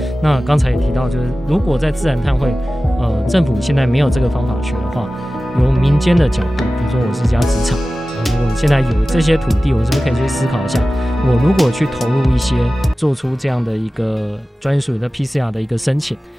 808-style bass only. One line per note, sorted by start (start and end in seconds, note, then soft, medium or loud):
0.00 0.54 B1 loud
0.58 0.75 B1 loud
0.76 1.55 E1 loud
1.59 2.22 E1 loud
2.25 2.81 E1 loud
2.84 4.05 C2 loud
4.09 4.89 B1 loud
5.58 6.15 B1 loud
6.17 7.02 B1 loud
7.01 7.24 F#3 medium
7.25 7.41 D#2 loud
7.42 7.82 E1 loud
8.26 8.89 E1 loud
8.91 9.48 E1 loud
9.51 9.94 C2 loud
9.93 10.18 D2 loud
10.17 10.33 C2 loud
10.76 11.56 B1 loud
12.25 12.81 B1 loud
12.84 12.94 B1 loud